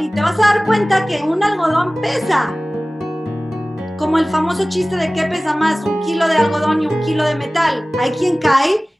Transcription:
0.00 0.62 F#3 medium
0.00 0.62 F#4 soft
0.00 0.38 G#4 soft
0.13 0.62 G#2 medium
0.39 0.62 G#4 soft
0.65 1.17 B2 medium
0.65 1.16 D#3 soft
0.65 2.21 G#3 medium
0.65 1.44 D#4 medium
0.65 0.91 B4 medium
0.92 1.95 B4 soft
1.17 2.20 D#3 medium
1.44 2.18 D#4 soft
1.69 2.18 B2 medium
1.96 2.18 B4 medium
2.21 3.76 D#3 medium
2.21 2.73 A#3 soft
2.21 3.78 C#4 medium
2.21 2.47 F#4 medium
2.48 3.00 F#4 soft
2.74 3.74 A#3 medium
3.01 3.51 F#4 medium
3.26 3.77 A#2 medium
3.52 4.04 F#4 medium
3.78 5.31 F#2 medium
3.78 4.54 C#4 medium
4.04 5.07 F#4 soft
4.28 5.30 F#3 medium
4.56 5.31 C#4 medium
4.80 5.30 C#3 soft
5.08 5.30 F#4 medium
5.33 5.85 C#3 medium
5.33 6.38 F#4 medium
5.60 6.64 G#3 soft
5.85 6.86 F#3 medium
5.85 6.37 G#4 medium
6.37 6.86 G#2 medium
6.37 6.90 A#4 medium
6.65 8.45 G#3 soft
6.89 7.41 B2 medium
6.89 7.93 G#4 medium
7.16 7.67 D#4 soft
7.41 8.44 D#3 medium
7.67 8.18 D#4 soft
7.94 8.42 B2 medium
7.94 8.44 B4 medium
8.20 8.42 D#4 soft
8.45 8.53 D#3 medium
8.45 8.53 A#3 soft
8.45 8.53 C#4 soft
8.45 8.53 A#4 loud

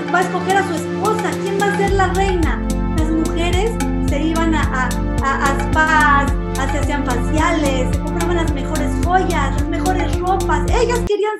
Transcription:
0.00 1.83 G2 medium
0.00 0.23 F3 medium
0.00 1.83 F3 medium
0.00 1.83 D4 medium
0.00 1.83 A4 loud
0.00 riser medium
0.08 low woodblock medium
0.22 0.48 F3 medium
0.22 closed hi-hat soft
0.50 0.75 F3 medium
0.50 closed hi-hat medium
0.77 1.02 F3 medium
0.77 closed hi-hat soft
0.77 swell medium
1.04 1.30 F3 medium
1.04 closed hi-hat medium
1.19 closed hi-hat soft
1.19 low woodblock medium
1.32 1.57 F3 medium
1.32 closed hi-hat soft
1.46 closed hi-hat soft
1.59 1.85 F3 medium
1.59 closed hi-hat medium
1.74 low woodblock medium
1.87 6.25 G1 medium
1.87 2.14 F3 loud
1.87 11.07 F3 medium
1.87 4.06 C4 medium
1.87 11.07 A4 medium
1.87 kick loud
1.87 closed hi-hat soft
1.87 sub drop medium
2.15 closed hi-hat medium
2.29 low woodblock medium
2.43 2.58 A3 medium
2.43 kick loud
2.43 closed hi-hat soft
2.70 2.96 F3 medium
2.70 closed hi-hat medium
2.98 3.14 A#3 medium
2.98 kick loud
2.98 closed hi-hat soft
3.25 3.51 F3 loud
3.25 closed hi-hat medium
3.53 kick loud
3.53 closed hi-hat soft
3.66 closed hi-hat soft
3.80 4.06 C4 medium
3.80 closed hi-hat medium
3.80 low woodblock medium
4.08 4.24 F3 medium
4.08 10.64 D4 medium
4.08 kick loud
4.08 closed hi-hat soft
4.35 4.61 A3 medium
4.35 closed hi-hat medium
4.63 4.79 F3 medium
4.63 kick loud
4.63 closed hi-hat soft
4.91 closed hi-hat medium
5.18 5.44 A#3 medium
5.18 kick loud
5.18 closed hi-hat soft
5.45 5.71 F3 loud
5.45 closed hi-hat medium
5.60 low woodblock medium
5.72 5.88 C4 loud
5.72 kick loud
5.72 closed hi-hat soft
5.87 closed hi-hat soft
6.00 6.26 F3 medium
6.00 closed hi-hat medium
6.27 10.66 G1 loud
6.27 6.54 F3 loud
6.27 kick loud
6.27 closed hi-hat soft
6.55 closed hi-hat medium
6.69 low woodblock medium
6.83 6.99 C4 medium
6.83 kick loud
6.83 closed hi-hat soft
7.10 7.36 F3 medium
7.10 closed hi-hat medium
7.38 7.53 D4 medium
7.38 kick loud
7.38 closed hi-hat soft
7.65 7.92 F3 loud
7.65 closed hi-hat medium
7.93 kick loud
7.93 closed hi-hat soft
8.07 closed hi-hat soft
8.20 8.47 F4 medium
8.20 closed hi-hat medium
8.20 low woodblock medium
8.48 8.64 F3 medium
8.48 kick loud
8.48 closed hi-hat soft
8.75 9.02 C4 medium
8.75 closed hi-hat medium
9.03 9.19 F3 medium
9.03 kick loud
9.03 closed hi-hat soft
9.30 closed hi-hat medium
9.58 9.85 D4 medium
9.58 kick loud
9.58 closed hi-hat soft
9.86 10.12 F3 medium
9.86 closed hi-hat medium
9.99 low woodblock medium
10.13 10.39 F4 loud
10.13 kick loud
10.13 closed hi-hat soft
10.27 closed hi-hat soft
10.40 10.67 F3 medium
10.40 closed hi-hat medium
10.68 11.07 G1 medium
10.68 10.95 F3 loud
10.68 11.07 C4 medium
10.68 kick loud
10.68 closed hi-hat soft
10.95 closed hi-hat medium

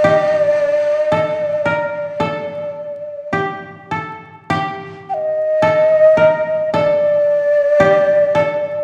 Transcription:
0.00 1.11 A4 medium
0.00 0.33 D#5 medium
0.04 2.08 G4 medium
0.33 1.00 D5 medium
1.00 1.40 D#5 medium
1.12 1.72 A4 medium
1.40 3.33 D5 medium
1.66 2.26 A#4 medium
2.20 3.91 A4 soft
3.33 4.50 G4 soft
3.91 5.62 A4 soft
4.50 6.54 G4 medium
5.09 5.15 G5 medium
5.14 6.70 D#5 medium
5.62 6.23 A4 medium
6.17 6.80 A#4 medium
6.73 8.34 A4 medium
6.73 8.84 D5 medium
7.80 8.84 G4 medium
8.35 8.84 A4 medium

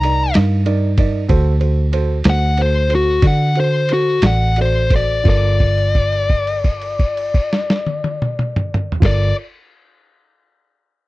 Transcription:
0.00 0.32 C2 medium
0.00 0.27 D#4 medium
0.00 0.36 A#5 loud
0.00 ride medium
0.05 0.28 A#4 medium
0.05 0.28 D5 medium
0.34 1.26 G2 medium
0.34 0.59 D#4 medium
0.34 0.59 A#4 medium
0.34 0.59 F5 medium
0.34 snare loud
0.34 ride medium
0.66 0.90 D#4 medium
0.66 0.90 A#4 medium
0.66 0.90 D5 medium
0.66 ride medium
0.98 1.21 D#4 medium
0.98 1.22 A#4 medium
0.98 1.22 D5 medium
0.98 kick medium
0.98 ride medium
1.29 2.21 D2 loud
1.29 1.53 F#4 medium
1.29 1.53 A4 medium
1.29 1.53 C5 medium
1.29 kick loud
1.29 ride medium
1.60 1.84 F#4 medium
1.60 1.85 A4 medium
1.60 1.85 C5 medium
1.60 ride medium
1.92 2.16 F#4 medium
1.92 2.17 A4 medium
1.92 2.17 C5 medium
1.92 ride medium
2.24 3.19 D2 loud
2.24 2.49 F#4 medium
2.24 2.49 A4 medium
2.24 2.50 C5 medium
2.24 snare loud
2.24 ride medium
2.30 2.59 F#5 loud
2.57 2.82 F#4 medium
2.57 2.82 A4 medium
2.57 2.82 C5 medium
2.57 ride medium
2.62 2.91 C5 medium
2.89 3.14 F#4 medium
2.89 3.14 A4 medium
2.89 3.14 C5 medium
2.89 ride medium
2.95 3.24 F#4 medium
3.22 4.18 D3 medium
3.22 3.47 F#4 medium
3.22 3.47 A4 soft
3.22 3.47 D5 medium
3.22 kick loud
3.22 snare soft
3.22 ride medium
3.27 3.57 F#5 medium
3.55 3.80 F#4 medium
3.55 3.81 A4 medium
3.55 3.81 C5 medium
3.55 ride medium
3.60 3.90 C5 medium
3.89 4.14 F#4 medium
3.89 4.15 A4 soft
3.89 4.15 C5 medium
3.89 ride medium
3.93 4.24 F#4 medium
4.22 5.21 A1 medium
4.22 4.48 F#4 soft
4.22 4.48 A4 soft
4.22 4.48 D5 medium
4.22 snare loud
4.22 ride medium
4.27 4.57 F#5 medium
4.56 4.82 F#4 medium
4.56 4.82 A4 soft
4.56 4.83 D5 medium
4.56 ride medium
4.62 4.92 C5 medium
4.90 5.17 F#4 medium
4.90 5.17 A4 soft
4.90 5.17 C5 medium
4.90 kick medium
4.90 ride medium
4.96 5.27 D5 medium
5.24 8.90 G1 medium
5.24 8.89 F4 medium
5.24 8.90 A4 medium
5.24 kick loud
5.24 crash medium
5.28 8.91 A#4 medium
5.28 8.92 D5 loud
5.60 kick medium
5.60 crash soft
5.78 crash soft
5.95 kick medium
5.95 crash soft
6.12 crash soft
6.29 kick medium
6.29 crash soft
6.47 crash medium
6.64 kick medium
6.64 crash medium
6.81 crash medium
6.99 kick medium
6.99 crash soft
7.17 crash medium
7.34 kick medium
7.34 crash medium
7.53 snare medium
7.70 snare medium
7.87 high tom medium
8.04 high tom medium
8.22 mid tom medium
8.39 mid tom medium
8.56 mid tom loud
8.74 mid tom loud
8.92 floor tom medium
9.00 9.31 G1 medium
9.00 9.30 F4 medium
9.00 9.31 A4 medium
9.00 9.32 A#4 medium
9.00 kick loud
9.00 snare loud
9.00 crash loud
9.06 9.35 D5 loud

